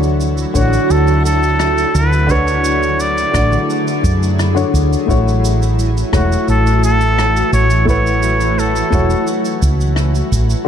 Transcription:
Already playing: D2 D3 F#3 A3 D4 E4 F#4 C#5
0.03 cabasa
0.21 cabasa
0.38 cabasa
0.54 A1 D3 D4 F#4 C#5, kick, cabasa
0.73 cabasa
0.90 D2 A4, cabasa
1.07 cabasa
1.25 A4, cabasa
1.43 cabasa
1.59 cross-stick, cabasa
1.78 cabasa
1.95 D2 B4, cabasa
2.13 cabasa
2.27 D3 D4 F#4 G#4 C#5, kick, cabasa
2.31 B4
2.48 cabasa
2.64 cabasa
2.83 cabasa
3.00 D5, cabasa
3.18 cabasa
3.32 A1 D3 D4 F#4, kick, cross-stick, cabasa
3.36 D5
3.52 cabasa
3.70 cabasa
3.88 cabasa
4.04 F#2, kick, cabasa
4.23 cabasa
4.39 cross-stick, cabasa
4.55 D3 D4 F#4 C#5, cabasa
4.74 D2, kick, cabasa
4.93 cabasa
5.06 A1 E3 A3 E4 F#4, kick
5.10 C#5, cabasa
5.28 cabasa
5.45 cabasa
5.62 cabasa
5.79 cabasa
5.97 cabasa
6.12 E1 A3 E4 F#4 C#5, kick, cross-stick, cabasa
6.32 cabasa
6.48 A1 A4, cabasa
6.67 cabasa
6.84 A4, cabasa
7.01 cabasa
7.18 cross-stick, cabasa
7.37 cabasa
7.53 A1 C#5, cabasa
7.70 cabasa
7.85 A3 E4 F#4 C#5, kick, cabasa
7.90 B4
8.07 cabasa
8.23 cabasa
8.41 cabasa
8.59 A4, cabasa
8.76 cabasa
8.90 E1 A3 E4 F#4, kick, cabasa
8.95 C#5
9.10 cabasa
9.27 cabasa
9.45 cabasa
9.62 C#2, kick, cabasa
9.81 cabasa
9.96 cross-stick, cabasa
10.15 cabasa
10.32 A1, kick, cabasa
10.50 cabasa

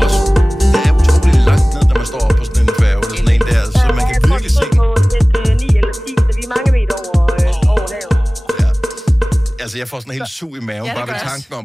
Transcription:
Already playing: F3 G3 D4
0.02 G1, cross-stick, cabasa
0.12 G4, open hi-hat, cabasa
0.26 G1, closed hi-hat, cabasa
0.36 F3, kick, cross-stick, closed hi-hat, cabasa
0.50 cabasa
0.60 C2 G3, open hi-hat, cabasa
0.74 D4, cross-stick, closed hi-hat, cabasa
0.84 kick, closed hi-hat, cabasa
0.99 D2 F3, cabasa
1.09 cross-stick, open hi-hat, cabasa
1.16 closed hi-hat
1.23 C2 F3, closed hi-hat, cabasa
1.33 G3, kick, closed hi-hat, cabasa
1.47 G2, cross-stick, cabasa
1.57 G1 G4, kick, open hi-hat, cabasa
1.72 closed hi-hat, cabasa
1.82 G1, kick, closed hi-hat, cabasa
1.96 cross-stick
2.06 closed hi-hat, cabasa
2.20 G1, closed hi-hat, cabasa
2.30 kick, cross-stick, closed hi-hat, cabasa
2.44 cabasa
2.54 C2, cabasa
2.68 cross-stick, closed hi-hat, cabasa
2.78 kick, closed hi-hat, cabasa
3.03 cross-stick, closed hi-hat, cabasa
3.10 closed hi-hat
3.17 D1, closed hi-hat, cabasa
3.27 kick, closed hi-hat, cabasa
3.41 G1, cross-stick, cabasa
3.51 kick, closed hi-hat, cabasa
3.65 closed hi-hat, cabasa
3.75 kick, closed hi-hat, cabasa
3.89 G1, cross-stick
4.00 closed hi-hat, cabasa
4.13 G1, closed hi-hat, cabasa
4.24 kick, cross-stick, closed hi-hat, cabasa
4.38 cabasa
4.48 C2, cabasa
4.62 cross-stick, closed hi-hat, cabasa
4.72 kick, closed hi-hat, cabasa
4.96 G2, cross-stick, closed hi-hat, cabasa
5.03 closed hi-hat
5.10 F1, closed hi-hat, cabasa
5.21 kick, closed hi-hat, cabasa
5.35 cross-stick, cabasa
5.45 G2, kick, closed hi-hat, cabasa
5.59 closed hi-hat, cabasa
5.69 kick, closed hi-hat, cabasa
5.83 cross-stick
5.93 closed hi-hat, cabasa
6.07 closed hi-hat, cabasa
6.17 kick, cross-stick, closed hi-hat, cabasa
6.32 cabasa
6.42 cabasa
6.56 cross-stick, closed hi-hat, cabasa
6.66 kick, closed hi-hat, cabasa
6.90 cross-stick, closed hi-hat, cabasa
6.97 closed hi-hat
7.04 closed hi-hat, cabasa
7.14 kick, closed hi-hat, cabasa
7.28 cross-stick, cabasa
7.38 kick, closed hi-hat, cabasa
7.53 closed hi-hat, cabasa
7.63 kick, closed hi-hat, cabasa
7.77 cross-stick, cabasa
7.87 closed hi-hat, cabasa
8.01 closed hi-hat, cabasa
8.11 kick, cross-stick, closed hi-hat, cabasa
8.26 cabasa
8.36 cabasa
8.49 cross-stick, closed hi-hat, cabasa
8.59 kick, closed hi-hat, cabasa
8.74 cabasa
8.84 cross-stick, closed hi-hat, cabasa
8.91 closed hi-hat
8.97 closed hi-hat, cabasa
9.08 kick, closed hi-hat, cabasa
9.22 cross-stick, cabasa
9.32 kick, closed hi-hat, cabasa
9.46 closed hi-hat, cabasa

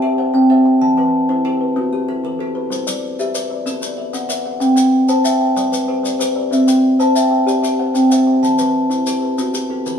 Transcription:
Already playing: G4 D5 G5
0.02 G4 E5
0.18 C5 F#5
0.34 C4 G5
0.50 C5 E5 F#5
0.65 G5
0.81 E3 A5
0.97 E3 B4
1.29 E4 C5
1.45 G4 B4
1.61 B4
1.76 B3 F#4
1.93 B3 G4
2.08 E4 A4
2.24 E3 B4
2.39 E4 G4 A4
2.55 B4
2.70 G3 C5, maracas
2.87 G3 D5, maracas
3.19 G4 E5, maracas
3.35 B4 D5, maracas
3.50 D5
3.66 B3 A4, maracas
3.82 B3 D5, maracas
3.97 B4 E5
4.13 B3 F#5, maracas
4.29 B4 D5 E5, maracas
4.46 F#5
4.60 C4 G5, maracas
4.76 C4 G5, maracas
5.08 C5 A5, maracas
5.24 E5 G5, maracas
5.41 G5
5.56 G3 D5, maracas
5.72 G3 B4, maracas
5.88 G4 C5
6.03 G3 D5, maracas
6.19 G4 B4 C5, maracas
6.36 D5
6.51 C4 E5, maracas
6.68 C4 G5, maracas
6.99 C5 A5, maracas
7.16 E5 G5, maracas
7.31 G5
7.47 G4 D5, maracas
7.63 G4 E5, maracas
7.79 C5 F#5
7.94 C4 G5, maracas
8.10 C5 E5 F#5, maracas
8.27 G5
8.43 E3 A5, maracas
8.58 E3 B4, maracas
8.90 E4 C5, maracas
9.06 G4 B4, maracas
9.22 B4
9.38 B3 F#4, maracas
9.54 B3 G4, maracas
9.70 E4 A4
9.86 E3 B4, maracas

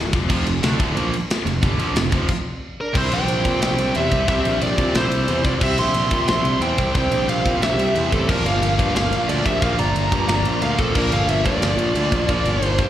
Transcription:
Already playing: D1
0.13 F1 F2 C3 F3, kick, ride
0.29 F1 F2 C3 F3, kick, crash
0.46 F1 F2 C3, ride
0.63 D2 D3 A3 D4, snare, ride
0.79 D1 D2 A2 D3, kick, ride
0.95 A#1 A#2 F3 A#3, ride
1.14 ride
1.30 snare, ride
1.46 F1 F2 C3, ride
1.61 G1 G2 D3 G3, kick, ride
1.78 A#1 A#2 F3 A#3, ride
1.94 F1 F2 C3, snare, ride
2.11 F1 F2 C3 F3, kick, ride
2.28 kick, crash
2.80 D4 A#4
2.93 C2 C3 G3 C4 E4 C5, kick, crash
3.12 A#1 C5 G5, ride
3.28 A#1, ride
3.43 A#2 C3 G3 C4, kick, ride
3.61 A#1 C5 G5, snare, ride
3.78 C2, ride
3.93 E2 C3 G3 C4 E5, ride
3.98 G4
4.12 C2, kick, ride
4.27 C2 C3 G3 C4 G4 E5, kick, ride
4.45 A#1, ride
4.61 A#1 G4 D5, ride
4.77 A#2 C3 G3 C4, kick, ride
4.95 A#1 E4 C5, snare, ride
5.11 C2, ride
5.27 E2 C3 G3 C4, ride
5.44 C2 F4 D5, kick, ride
5.59 C2 C3 G3 C4 G4 E5, kick, crash
5.78 A#1 E5 C6, ride
5.94 A#1, ride
6.10 A#2 C3 G3 C4, kick, ride
6.28 A#1 E5 C6, snare, ride
6.44 C2, ride
6.60 E2 C3 G3 C4 C5 G5, ride
6.78 C2, kick, ride
6.94 C2 C3 G3 C4 C5 G5, kick, ride
7.10 A#1, ride
7.28 A#1 C5 F5, ride
7.44 A#2 C3 G3 C4, kick, ride
7.60 A#1 G4 E5, snare, ride
7.78 C2, ride
7.94 E2 C3 G3 C4, ride
8.12 A1 C4 A4, kick, ride
8.28 A#1 A#2 F3 A#3 D4 A#4, kick, crash
8.45 G1 A#4 F5, ride
8.61 G1, ride
8.78 G2 A#2 F3 A#3, kick, ride
8.95 G1 A#4 F5, snare, ride
9.11 A#1, ride
9.28 D2 A#2 F3 A#3 F4 D5, ride
9.45 A#1 G4 E5, kick, ride
9.61 A#1 A#2 F3 A#3 A#4 F5, kick, ride
9.79 G1 D5 A#5, ride
9.95 G1, ride
10.12 G2 A#2 F3 A#3, kick, ride
10.28 G1 D5 A#5, snare, ride
10.44 A#1, ride
10.62 D2 A#2 F3 A#3 A#4 F5, ride
10.78 A#1 C4 A4, kick, ride
10.95 A#1 A#2 F3 A#3 D4 A#4, kick, crash
11.11 G1 A4 F5, ride
11.27 G1 A#4 E5, ride
11.45 G2 A#2 F3 A#3 F4 D5, kick, ride
11.62 G1, snare, ride
11.78 A#1, ride
11.94 D2 A#2 F3 A#3, ride
12.12 A#1, kick, ride
12.27 A#1 A#2 F3 A#3, kick, ride
12.45 G1, ride
12.61 G1 D#4 C5, ride
12.78 G2 A#2 F3 A#3, kick, ride

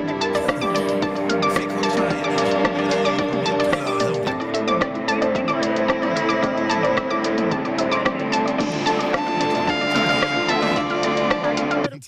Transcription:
Already playing: G2 C3 C4 E4
0.06 F3 G4, closed hi-hat
0.21 A#4 A5, closed hi-hat
0.35 D5, closed hi-hat
0.48 D4 F5, kick, cross-stick, closed hi-hat
0.61 G4 D6, closed hi-hat, mid tom
0.75 A#4 D5, closed hi-hat
0.89 D5, closed hi-hat
1.00 A#3 D4 A5, kick, closed hi-hat
1.15 G4 D5, closed hi-hat
1.29 D4 A#4 F5, closed hi-hat, mid tom
1.42 D5 D6, closed hi-hat
1.55 D4 D5, kick, cross-stick, closed hi-hat
1.70 G4, closed hi-hat
1.83 A#4 A5, closed hi-hat
1.96 D5, closed hi-hat, mid tom
2.10 D4 F5, kick, closed hi-hat
2.23 G4 D6, closed hi-hat
2.37 A#4 D5, closed hi-hat
2.50 D5, closed hi-hat
2.64 D4 A5, kick, cross-stick, closed hi-hat, mid tom
2.78 G4 D5, closed hi-hat
2.91 A#4 F5, closed hi-hat
3.05 D5 D6, closed hi-hat
3.18 D4 D5, kick, closed hi-hat
3.32 G4, closed hi-hat, mid tom
3.45 A#4 A5, closed hi-hat
3.59 D5, closed hi-hat
3.72 D4 F5, kick, cross-stick, closed hi-hat
3.86 G4 D6, closed hi-hat
3.99 A#4 D5, closed hi-hat, mid tom
4.13 D5, closed hi-hat
4.27 A2 D3 C4 A5, kick, closed hi-hat
4.40 E4 D5, closed hi-hat
4.51 G3 A4 E5, closed hi-hat
4.67 C4 C5 D6, closed hi-hat, mid tom
4.81 C4 D5, kick, cross-stick, closed hi-hat
4.95 E4, closed hi-hat
5.01 E4
5.08 A4 A5, closed hi-hat
5.21 C5 D5, closed hi-hat
5.35 C4 E5, kick, closed hi-hat, mid tom
5.48 E4 D6, closed hi-hat
5.61 A4 D5, closed hi-hat
5.76 C5, closed hi-hat
5.88 C4 A5, kick, cross-stick, closed hi-hat
6.02 E4 D5, closed hi-hat, mid tom
6.16 A4 E5, closed hi-hat
6.29 C5 D6, closed hi-hat
6.42 C4 D5, kick, closed hi-hat
6.57 E4, closed hi-hat
6.69 A4 A5, closed hi-hat, mid tom
6.83 C5 D5, closed hi-hat
6.97 C4 E5, kick, cross-stick, closed hi-hat
7.10 E4 D6, closed hi-hat
7.24 A4 D5, closed hi-hat
7.38 C5, closed hi-hat, mid tom
7.51 C4 A5, kick, closed hi-hat
7.65 E4 D5, closed hi-hat
7.78 C5 E5, closed hi-hat
7.91 C6 D6, closed hi-hat
8.05 C4 D5, kick, cross-stick, closed hi-hat, mid tom
8.19 A4, closed hi-hat
8.32 A4 A5, closed hi-hat
8.45 C4 D5, closed hi-hat
8.58 D2 D4 D5, kick, closed hi-hat, mid tom, crash
8.74 F4, closed hi-hat
8.86 A4 A5, closed hi-hat
8.99 D5, closed hi-hat
9.13 D4 F5 A5, kick, cross-stick, closed hi-hat
9.26 F4 F5, closed hi-hat, mid tom
9.39 F4 A4 D5, closed hi-hat
9.55 D5, closed hi-hat
9.67 D4 F5 A5, kick, closed hi-hat
9.81 D5, closed hi-hat
9.95 A4 F5, closed hi-hat, mid tom
10.09 D5 F5, closed hi-hat
10.22 D4 D5, kick, cross-stick, closed hi-hat
10.36 F4, closed hi-hat
10.48 A4 E5 A5, closed hi-hat
10.62 D5, closed hi-hat, mid tom
10.76 D4 D5 F5, kick, closed hi-hat
10.90 F4 F5, closed hi-hat
11.03 A4 D5, closed hi-hat
11.17 D5, closed hi-hat
11.30 D4 A5, kick, cross-stick, closed hi-hat, mid tom
11.44 D5, closed hi-hat
11.57 A4 F5, closed hi-hat
11.71 D5 F5, closed hi-hat

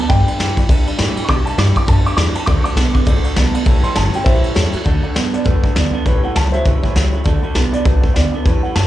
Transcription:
0.07 G2 D3 G3 D4 G4 B4 D5 G5 B5, kick, ride
0.26 D4 G4 B4 D5 G5 B5, muted upright bass stroke, ride
0.39 F#2 G2 E3 G3 D4 G4 B4 D5, snare, ride
0.57 G2 E3 D4 G4 B4 D5 G5 B5, kick, ride
0.69 G2 D3 G3 D4 G4 B4 D5 G5 B5, kick, ride
0.86 D4 G4 B4 D5 G5 B5, muted upright bass stroke, ride
0.97 G2 A2 E3 G3 D4 G4 B4 D5 G5 B5, snare, ride
1.15 G2 E3 D4 G4 B4 D5 G5 B5, muted upright bass stroke, ride
1.25 B2 G3 D4 G4 D5 B5 C#6
1.29 G2 D3 B4 D6, kick, ride
1.45 D4 G4 B4 D5 G5 A5 C#6, muted upright bass stroke, ride
1.57 G2 E3 G3 D4 G4 B4 D5 G5 A5 D6, snare, ride
1.75 G2 E3 D4 G4 B4 D5 G5 D6, muted upright bass stroke, kick, ride
1.86 F#2 G2 D3 G3 D4 G4 B4 D5 G5 A5 B5, kick, ride
2.04 D4 G4 B4 D5 G5 D6, muted upright bass stroke, ride
2.12 G3 C#6
2.16 E2 G2 E3 D4 G4 B4 D5 G5 B5 D6, snare, ride
2.34 G2 E3 D4 G4 B4 D5 G5 A5 B5, muted upright bass stroke, ride
2.46 D2 D3 A3 D4 F#4 A4 D5 F#5 A5 D6, kick, ride
2.60 A4 D5 C#6
2.64 D4 F#4 F#5 A5 D6, muted upright bass stroke, ride
2.76 B1 D3 A3 B3 D4 F#4 A4 D5 F#5 A5, snare, ride
2.93 D3 B3 D4 F#4 A4 D5 F#5 B5, muted upright bass stroke, kick, ride
3.05 C#2 D3 A3 D4 F#4 A4 D5 F#5 B5, kick, ride
3.24 D4 F#4 A4 D5 F#5 A5, muted upright bass stroke, ride
3.36 B1 D3 A3 B3 D4 F#4 A4 D5 F#5 A5, snare, ride
3.53 D3 B3 D4 F#4 A4 D5 F#5 B5, muted upright bass stroke, ride
3.64 A1 A2 E3 G3 C#4 G4 A4 C#5 E5 A5, kick, ride
3.82 G3 C#4 G4 A4 C#5 E5 A5 C6, muted upright bass stroke, ride
3.95 G1 A2 E3 F#3 G3 C#4 G4 A4 C#5 E5 A5, snare, ride
4.13 A2 F#3 G3 C#4 G4 A4 C#5 E5 G5, muted upright bass stroke, ride
4.24 A1 A2 E3 G3 C#4 G4 A4 C5 C#5 E5 A5, kick, ride
4.43 G3 C#4 G4 A4 C#5 E5 A5, muted upright bass stroke, ride
4.54 E2 A2 E3 F#3 G3 C#4 G4 A4 C#5 E5 A5, snare, ride
4.72 A2 F#3 G3 C#4 G4 A4 C#5 E5 A5, muted upright bass stroke, ride
4.84 D2 D3 A3 D4 F#4 A4 D5 F#5 A5, kick, closed hi-hat
5.02 D3 A3 D4 F#4 A4 D5 F#5 A5, muted upright bass stroke
5.14 F#2 D3 A3 B3 D4 F#4 A4 D5 F#5 B5, snare, closed hi-hat
5.32 D3 B3 D4 F#4 A4 D5 F#5 A5, muted upright bass stroke, closed hi-hat
5.44 E2 D3 A3 D4 F#4 A4 B4 D5 F#5 A5, kick, closed hi-hat
5.62 D3 A3 D4 F#4 A4 D5 F#5 A5, muted upright bass stroke, kick
5.74 D2 D3 A3 B3 D4 F#4 A4 D5 F#5, snare, closed hi-hat
5.93 D3 B3 D4 F#4 A4 D5 F#5 A5, muted upright bass stroke
6.05 A1 A2 E3 G3 C#4 G4 A4 B4 C#5 E5 A5, kick, closed hi-hat
6.23 A2 E3 G3 C#4 G4 A4 C#5 E5 F#5 A5, muted upright bass stroke
6.34 C#2 A2 F#3 G3 C#4 G4 A4 C#5 E5 A5, snare, closed hi-hat
6.52 A2 F#3 G3 C#4 G4 A4 C5 C#5 E5 A5, muted upright bass stroke, closed hi-hat
6.63 B1 A2 E3 G3 C#4 G4 A4 C#5 E5 A5, kick, closed hi-hat
6.82 A2 E3 G3 C#4 G4 A4 C#5 E5 G5, muted upright bass stroke, kick
6.95 C#2 A2 F#3 G3 C#4 G4 A4 C#5 E5 F#5, snare, closed hi-hat
7.12 A2 F#3 G3 C#4 G4 A4 C#5 E5 B5, muted upright bass stroke
7.24 D2 D3 A3 D4 F#4 A4 D5 F#5 A5, kick, closed hi-hat
7.42 D3 A3 D4 F#4 A4 D5 F#5 B5, muted upright bass stroke
7.54 B1 D3 A3 B3 D4 F#4 A4 D5 F#5 A5, snare, closed hi-hat
7.72 D3 B3 D4 F#4 A4 D5 F#5 B5, muted upright bass stroke, closed hi-hat
7.85 C#2 D3 A3 D4 F#4 A4 B4 D5 F#5 A5, kick, closed hi-hat
8.00 D3 A4 D5 F#5 A5, muted upright bass stroke, kick
8.05 A3 D4 F#4
8.13 D2 D3 A3 B3 D4 D5 F#5 B5, snare, closed hi-hat
8.17 F#4 A4
8.31 D3 B3 F#4 A4 D5 F#5 A5, muted upright bass stroke
8.35 D4
8.42 E2 A2 B4 C#5 E5 A5, kick, closed hi-hat
8.47 A2 E3 G3 C#4 G4 A4
8.61 A2 E3 G4 A4 C#5 E5 F#5 B5, muted upright bass stroke
8.66 G3 C#4
8.74 F#2 A2 F#3 C#4 G4 C#5 E5 A5, snare, closed hi-hat
8.79 A4

